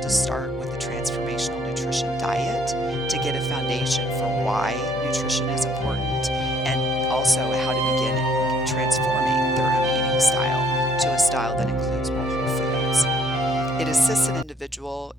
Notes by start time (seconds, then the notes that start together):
Already playing: F4 F5
0.05 C2 C3 A#4
0.34 C3
0.63 C3 D5
0.92 C3
1.22 C4
1.50 C3
1.80 C4 F5
2.07 C4
2.36 C3
2.65 C4
2.93 C3 G4 B4 D5 G5
3.23 C3
3.51 C3
3.81 C3
4.08 C4 F5
4.38 C3
4.65 C4 D5
4.95 C4
5.24 C3
5.52 C4 F5
5.80 C2 C3 C5 D#5 G5
6.11 C3
6.40 C3
6.68 C3
6.98 C4
7.27 C3
7.54 C4 C6
7.84 C4
8.13 C3 A#5
8.41 C4
8.70 C3 F4 F5 A5
9.00 C3
9.28 C3
9.56 C3
9.86 C4 G5
10.15 C3
10.43 C4 A5
10.72 C4
11.01 C3 F5
11.30 C4
11.58 C2 C3 A#4 D5 D6 E6
11.88 C3
12.17 C3 D5
12.46 C3
12.73 C4 G5 F6
13.02 C3
13.32 C4 F5
13.61 C4
13.91 C3
14.19 C4